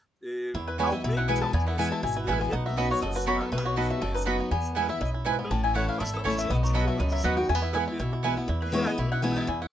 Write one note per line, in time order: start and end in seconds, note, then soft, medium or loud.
0.54 0.91 E2 medium
0.54 1.02 E2 medium
0.54 0.67 E4 medium
0.67 0.91 E4 medium
0.67 0.79 B4 medium
0.78 0.91 E3 medium
0.78 0.92 G#3 medium
0.78 0.88 B3 medium
0.78 1.42 B3 medium
0.78 0.92 B3 medium
0.78 0.88 E4 medium
0.78 0.91 E4 medium
0.78 0.89 B4 medium
0.78 0.92 C#5 medium
0.78 0.89 G#5 medium
0.92 1.04 B3 soft
0.92 1.03 E4 medium
0.92 1.03 D#5 medium
1.04 1.41 B1 medium
1.04 1.51 B2 medium
1.04 1.16 E4 medium
1.04 1.16 E5 medium
1.17 1.28 E4 medium
1.17 1.28 F#5 loud
1.28 1.52 E3 medium
1.28 1.53 G#3 medium
1.28 1.38 B3 medium
1.28 1.53 B3 medium
1.28 1.38 E4 medium
1.28 1.64 E4 medium
1.28 1.53 E4 medium
1.28 1.38 B4 loud
1.28 1.41 G#5 medium
1.28 1.38 G#5 loud
1.42 1.54 B3 medium
1.42 1.53 A5 loud
1.53 1.90 E2 medium
1.53 2.01 E2 medium
1.53 2.41 B3 medium
1.53 1.66 G#5 medium
1.67 1.78 E4 medium
1.67 1.78 F#5 medium
1.78 2.02 E3 medium
1.78 2.02 G#3 medium
1.78 1.88 B3 medium
1.78 2.02 B3 medium
1.78 1.88 E4 medium
1.78 1.91 E4 medium
1.78 2.03 E4 medium
1.78 1.88 B4 medium
1.78 1.91 G#5 medium
1.78 1.88 G#5 medium
1.92 2.02 E4 medium
1.92 2.03 A5 loud
2.03 2.24 G#1 medium
2.03 2.50 B2 medium
2.03 2.15 E4 medium
2.03 2.16 G#5 medium
2.16 2.27 E4 medium
2.16 2.28 B4 medium
2.27 2.49 A1 medium
2.27 2.51 E3 medium
2.27 2.52 G#3 medium
2.27 2.37 B3 medium
2.27 2.52 B3 medium
2.27 2.37 E4 medium
2.27 2.53 E4 medium
2.27 2.52 E4 medium
2.27 2.37 B4 medium
2.27 2.40 E5 medium
2.27 2.38 G#5 loud
2.41 2.78 B3 medium
2.41 2.52 G#5 loud
2.52 2.89 B1 medium
2.52 3.00 B2 medium
2.52 2.88 D#4 medium
2.52 2.65 F#5 medium
2.66 2.90 F#4 medium
2.66 2.77 E5 medium
2.77 3.01 F#3 medium
2.77 2.87 B3 medium
2.77 3.40 B3 medium
2.77 3.02 B3 medium
2.77 3.02 D#4 medium
2.77 2.87 F#4 medium
2.77 3.02 F#4 medium
2.77 2.90 D#5 medium
2.77 2.87 D#5 medium
2.77 2.87 B5 medium
2.91 3.15 F#4 medium
2.91 3.02 C#5 medium
3.02 3.39 F#1 medium
3.02 3.50 F#2 medium
3.02 3.38 A4 medium
3.02 3.15 D#5 medium
3.15 3.50 F#4 medium
3.15 3.27 B4 medium
3.26 3.50 F#3 medium
3.26 3.36 B3 medium
3.26 3.51 B3 medium
3.26 3.51 D#4 medium
3.26 3.63 D#4 medium
3.26 3.37 F#4 medium
3.26 3.51 F#4 medium
3.26 3.40 C#5 medium
3.26 3.37 D#5 medium
3.26 3.37 B5 loud
3.41 3.52 B3 medium
3.41 3.52 A4 medium
3.52 3.89 B1 medium
3.52 3.99 B2 medium
3.52 3.58 A3 medium
3.52 3.65 B4 medium
3.58 3.77 B3 medium
3.65 3.89 F#4 medium
3.65 3.77 C#5 medium
3.76 4.00 F#3 medium
3.76 3.86 B3 medium
3.76 4.00 B3 medium
3.76 4.01 D#4 medium
3.76 3.86 F#4 medium
3.76 4.01 F#4 medium
3.76 4.01 A4 medium
3.76 3.86 D#5 medium
3.76 3.90 D#5 medium
3.76 3.87 B5 medium
3.90 4.25 F#4 medium
3.90 4.01 E5 medium
4.01 4.39 F#1 medium
4.01 4.49 F#2 medium
4.01 4.37 A4 medium
4.01 4.14 D#5 medium
4.14 4.49 D#4 medium
4.14 4.22 B4 loud
4.25 4.50 F#3 medium
4.25 4.36 B3 medium
4.25 4.50 B3 medium
4.25 4.50 D#4 medium
4.25 4.36 F#4 medium
4.25 4.51 F#4 medium
4.25 4.50 F#4 medium
4.25 4.36 D#5 medium
4.25 4.36 B5 loud
4.40 4.50 B3 medium
4.51 4.88 E2 medium
4.51 4.99 E2 medium
4.51 4.87 B3 medium
4.51 4.87 G#5 medium
4.75 4.89 E3 medium
4.75 4.89 G#3 medium
4.75 4.85 B3 medium
4.75 4.89 B3 medium
4.75 4.85 E4 medium
4.75 4.88 E4 medium
4.75 4.86 B4 medium
4.75 4.86 G#5 medium
4.89 5.01 B3 soft
4.89 5.00 E4 medium
4.89 5.00 E5 medium
5.01 5.38 B1 medium
5.01 5.24 F#2 medium
5.01 5.13 E4 medium
5.01 5.09 D#5 medium
5.14 5.25 E4 medium
5.25 5.50 G#2 medium
5.25 5.35 B3 medium
5.25 5.35 E4 medium
5.25 5.51 E4 medium
5.25 5.35 B4 medium
5.25 5.35 G#5 medium
5.39 5.51 B3 medium
5.50 5.87 A1 loud
5.50 5.98 A2 medium
5.50 5.86 C#4 medium
5.50 5.63 A5 medium
5.63 5.88 E4 medium
5.63 5.75 G#5 loud
5.74 5.99 E3 medium
5.74 5.84 A3 medium
5.74 5.99 A3 medium
5.74 6.11 A3 medium
5.74 5.99 C#4 medium
5.74 5.85 E4 medium
5.74 6.00 E4 medium
5.74 5.85 C#5 medium
5.74 5.88 F#5 medium
5.74 5.85 A5 medium
5.89 6.13 E4 medium
5.89 6.00 F5 loud
6.00 6.21 G#1 medium
6.00 6.48 E2 medium
6.00 6.36 A4 medium
6.00 6.13 E5 medium
6.14 6.48 E4 medium
6.14 6.24 A4 medium
6.24 6.46 A1 medium
6.24 6.49 E3 medium
6.24 6.34 A3 medium
6.24 6.49 A3 medium
6.24 6.50 C#4 medium
6.24 6.49 C#4 medium
6.24 6.34 E4 medium
6.24 6.50 E4 medium
6.24 6.38 C#5 medium
6.24 6.35 C#5 medium
6.24 6.35 A5 loud
6.38 6.50 A3 medium
6.38 6.50 E5 loud
6.50 6.87 B1 medium
6.50 6.97 B2 medium
6.50 6.99 B3 medium
6.50 6.63 D#5 medium
6.63 6.97 D#4 medium
6.63 6.75 C#5 medium
6.73 6.98 F#3 medium
6.73 6.84 B3 medium
6.73 6.99 B3 medium
6.73 6.99 D#4 medium
6.73 6.84 F#4 medium
6.73 6.99 F#4 medium
6.73 7.10 A4 medium
6.73 6.84 D#5 medium
6.73 6.88 D#5 medium
6.73 6.84 B5 loud
6.88 7.22 F#4 medium
6.88 6.99 E5 loud
6.99 7.21 C#2 medium
6.99 7.47 F#2 medium
6.99 7.24 B3 medium
6.99 7.12 D#5 medium
7.12 7.47 F#3 medium
7.12 7.24 E5 loud
7.23 7.45 D#2 medium
7.23 7.37 F#3 medium
7.23 7.33 B3 medium
7.23 7.49 B3 medium
7.23 7.37 B3 medium
7.23 7.37 D#4 medium
7.23 7.34 F#4 medium
7.23 7.36 F#4 medium
7.23 7.34 D#5 medium
7.23 7.37 F#5 medium
7.23 7.34 B5 loud
7.37 7.49 D#4 soft
7.37 7.48 F#4 medium
7.37 7.49 F#4 medium
7.37 7.49 G5 medium
7.49 7.97 E2 medium
7.49 7.86 E2 medium
7.49 7.55 A3 medium
7.49 7.62 G#5 medium
7.55 7.74 B3 medium
7.62 7.73 E4 medium
7.62 7.69 E5 medium
7.73 7.98 E3 medium
7.73 7.98 G#3 medium
7.73 7.83 B3 medium
7.73 7.98 B3 medium
7.73 7.83 E4 medium
7.73 7.86 E4 medium
7.73 7.99 E4 medium
7.73 7.84 B4 medium
7.73 7.84 G#5 medium
7.88 7.99 E4 medium
7.99 8.36 B1 medium
7.99 8.47 B2 medium
7.99 8.12 E4 medium
8.13 8.23 E4 medium
8.23 8.36 E3 medium
8.23 8.37 G#3 medium
8.23 8.33 B3 medium
8.23 8.37 B3 medium
8.23 8.33 E4 medium
8.23 8.48 E4 medium
8.23 8.35 E4 medium
8.23 8.33 B4 loud
8.23 8.34 G#5 medium
8.37 8.49 B3 medium
8.37 8.49 B3 soft
8.37 8.48 E4 medium
8.48 8.96 E2 medium
8.48 8.86 E2 medium
8.48 8.61 E4 medium
8.62 8.73 E4 medium
8.62 8.73 B4 medium
8.72 8.85 E3 medium
8.72 8.86 G#3 medium
8.72 8.86 B3 loud
8.72 8.85 E4 loud
8.72 8.98 E4 medium
8.72 8.87 C#5 medium
8.86 9.23 B3 medium
8.86 8.98 B3 soft
8.86 8.98 E4 medium
8.86 8.98 D#5 loud
8.98 9.35 B1 medium
8.98 9.45 B2 medium
8.98 9.11 E4 medium
8.98 9.11 E5 medium
9.12 9.36 E4 medium
9.12 9.23 F#5 loud
9.22 9.46 E3 medium
9.22 9.47 G#3 medium
9.22 9.67 B3 medium
9.22 9.47 B3 medium
9.22 9.47 E4 medium
9.22 9.36 G#5 medium
9.36 9.47 E4 medium
9.36 9.48 A5 loud
9.47 9.67 E2 medium
9.47 9.61 E4 medium
9.47 9.61 G#5 medium
9.62 9.67 E4 medium
9.62 9.67 F#5 medium